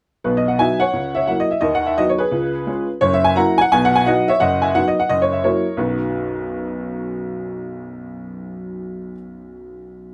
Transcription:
0.24 B1 B2 B4
0.37 D#5
0.48 F#5
0.59 F#3 B3 D#4 E5 G#5
0.80 C#5 F#5
0.93 C#2 C#3
1.15 C#5 E5
1.27 F#3 A#3 E4 F#5
1.40 D#5
1.51 E5
1.61 D#2 D#3 D#5
1.75 F#5
1.86 E5
1.98 F#3 B3 D#4 D#5
2.09 C#5
2.18 G#4 B4
2.31 C#2 C#3
2.67 G#3 C#4 F4
3.01 F#1 F#2 C#5
3.14 E5
3.24 G#5
3.36 F#3 A#3 E4 F#5 A#5
3.58 F#5 G#5
3.72 B1 B2 G#5
3.85 F#5
3.96 G#5
4.06 F#3 B3 D#4 D#5 F#5
4.28 C#5 E5
4.40 F#1 F#2 D#5 F#5
4.62 E5 G#5
4.75 F#3 B3 D#4 F#5
4.88 D#5
5.00 F#5
5.09 F#1 F#2 D#5
5.22 C#5
5.32 E5
5.44 F#3 A#3 E4 A#4 C#5
5.77 B1 F#2 F#3 B3 D#4 F#4 B4

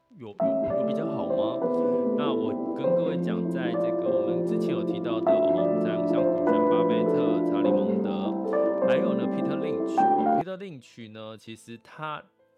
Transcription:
0.40 A1 E5
0.62 C3
0.70 D5
0.81 A3
1.02 E4
1.22 C4
1.30 C5
1.42 E4
1.62 E2 B4
1.83 C3
2.04 A3
2.24 E4 A4
2.46 C4
2.66 E4
2.84 F2 C5
3.06 F3
3.25 A3
3.45 E4
3.65 F4
3.74 D5
3.85 E4
4.06 C3 C5
4.27 F3
4.49 A3
4.68 E4
4.89 F4
5.09 E4
5.27 D2 E5
5.49 F3
5.58 D5
5.71 A3
5.90 D4
6.09 F4
6.17 C5
6.29 D4
6.47 A2 B4
6.68 F3
6.89 A3
7.06 D4 A4
7.27 F4
7.47 D4
7.64 C2 C5
7.85 A3
8.04 C4
8.25 E4
8.44 A4
8.53 D5
8.64 E4
8.82 C2 C5
9.02 A3
9.22 C4
9.41 E4
9.61 A4
9.80 E4
9.97 D2 G5
10.18 A3
10.26 F5
10.38 C4

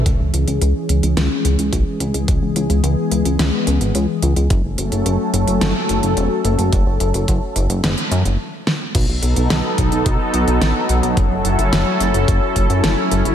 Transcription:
0.06 C#2 E3 G#3 C#4 G#4, kick, closed hi-hat
0.20 C#2
0.34 C#2, closed hi-hat
0.48 C#2, closed hi-hat
0.62 C#2, closed hi-hat
0.89 C#2, closed hi-hat
1.03 C#2, closed hi-hat
1.17 C#2, snare, closed hi-hat
1.45 C#2, closed hi-hat
1.59 C#2, closed hi-hat
1.73 B1, kick, closed hi-hat
2.00 C#2, closed hi-hat
2.14 C#2, closed hi-hat
2.28 C#2 B3, kick, closed hi-hat
2.42 C#2
2.56 C#2, closed hi-hat
2.70 C#2, closed hi-hat
2.84 C#2, closed hi-hat
3.11 C#2, closed hi-hat
3.25 C#2, closed hi-hat
3.39 C#2, snare, closed hi-hat
3.67 C#2, closed hi-hat
3.81 G#1, closed hi-hat
3.95 C#2, closed hi-hat
4.22 C#2, closed hi-hat
4.36 C#2, closed hi-hat
4.50 F#1 F#3 A3 C#4 A4, kick, closed hi-hat
4.64 F#1
4.78 F#1, closed hi-hat
4.92 F#1, closed hi-hat
5.06 F#1, closed hi-hat
5.34 F#1, closed hi-hat
5.48 F#1, closed hi-hat
5.61 F#1, snare, closed hi-hat
5.89 F#1, closed hi-hat
6.03 F#1, closed hi-hat
6.17 E1, closed hi-hat
6.45 F#1, closed hi-hat
6.59 F#1, closed hi-hat
6.73 F#1, kick, closed hi-hat
6.86 F#1
7.00 F#1, closed hi-hat
7.14 F#1, closed hi-hat
7.28 F#1, kick, closed hi-hat
7.56 F#1, closed hi-hat
7.70 F#1, closed hi-hat
7.84 F#1, snare, closed hi-hat
7.98 closed hi-hat
8.11 F#2, closed hi-hat
8.25 F#1, closed hi-hat
8.67 snare
8.95 B1 F#3 B3 D#4 A4, kick, closed hi-hat, crash
9.09 B1
9.23 B1, closed hi-hat
9.36 B1, closed hi-hat
9.50 B1, snare, closed hi-hat
9.78 B1, kick, closed hi-hat
9.92 B1, closed hi-hat
10.06 B1, kick, closed hi-hat
10.34 B1, closed hi-hat
10.47 B1, closed hi-hat
10.61 A1, snare, closed hi-hat
10.89 B1, closed hi-hat
11.03 B1, closed hi-hat
11.17 F#1 C#4 E4 A4, kick, closed hi-hat
11.31 F#1
11.45 F#1, closed hi-hat
11.59 F#1, closed hi-hat
11.73 F#1, snare, closed hi-hat
12.00 F#1, closed hi-hat
12.14 F#1, closed hi-hat
12.28 F#1, kick, closed hi-hat
12.56 F#1, kick, closed hi-hat
12.70 F#2, closed hi-hat
12.84 F#1, snare, closed hi-hat
13.11 F#1, closed hi-hat
13.25 F#1, closed hi-hat

